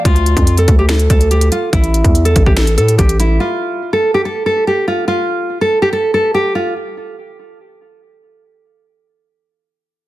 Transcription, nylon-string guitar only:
\new Staff \with { instrumentName = "Nylon-string guitar" } { \time 4/4 \key d \minor \tempo 4 = 143 f'4~ f'16 a'8 g'16 a'8 a'8 g'8 f'8 | e'4~ e'16 a'8 g'16 a'8 a'8 g'8 e'8 | f'4~ f'16 a'8 g'16 a'8 a'8 g'8 f'8 | f'4~ f'16 a'8 g'16 a'8 a'8 g'8 f'8 |
r1 | r1 | }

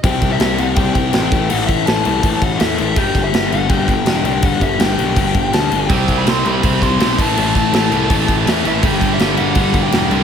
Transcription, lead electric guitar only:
\new Staff \with { instrumentName = "Lead electric guitar" } { \time 4/4 \key g \major \tempo 4 = 164 g''8. e''8. fis''8 g''8 g''4 g''8 | fis''8 e''8 a''4. fis''8 e''8 e''8 | g''8. e''8. fis''8 g''8 g''4 g''8 | fis''8 e''8 g''2 a''8 g''8~ |
g''8. b''16 c'''8 b''4 c'''4 a''8 | a''8 a''2~ a''8 e''8 e''8 | g''8. e''8. fis''4~ fis''16 g''8. g''8 | }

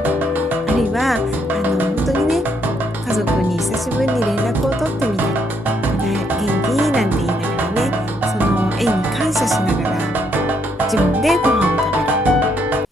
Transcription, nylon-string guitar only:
\new Staff \with { instrumentName = "Nylon-string guitar" } { \time 4/4 \key a \mixolydian \tempo 4 = 93 << { <b d' g'>8. r16 <b d' g'>8. <b d' g'>8. <b d' g'>8 r16 <b d' g'>8. | <g cis' e'>8. <g cis' e'>8. <g cis' e'>16 r16 <g cis' e'>8 r16 <g cis' e'>8. <g cis' e'>8 | <g cis' e'>8. <g cis' e'>8 <g cis' e'>8. <g cis' e'>8. <g cis' e'>8. <g cis' e'>8 | <fis d' e'>8. r16 <fis d' e'>8. <fis d' e'>8. <fis d' e'>8. <fis d' e'>8. |
<b d' a'>8. r16 <b d' a'>8 r16 <b d' a'>8. <b d' a'>8. <b d' a'>8. | } \\ { e4 b,4 e4 b,4 | a,4 e4 a,4 e4 | a,4 e4 a,4 e4 | a,4 a,4 a,4 a,4 |
g4 d4 g4 d4 | } >> }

